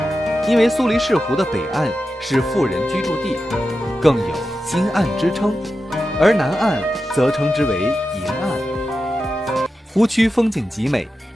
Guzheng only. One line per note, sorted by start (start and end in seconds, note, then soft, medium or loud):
0.00 1.75 D#3 medium
0.26 1.46 A#3 soft
0.56 1.76 D#4 soft
2.34 3.53 C3 medium
3.50 4.72 A#2 medium
4.72 5.92 C3 medium
5.05 6.23 G3 soft
5.36 6.52 C4 soft
5.92 7.69 D#3 medium
6.25 7.41 A#3 soft
6.52 7.70 D#4 soft
8.28 9.46 C3 medium
9.47 9.66 C3 medium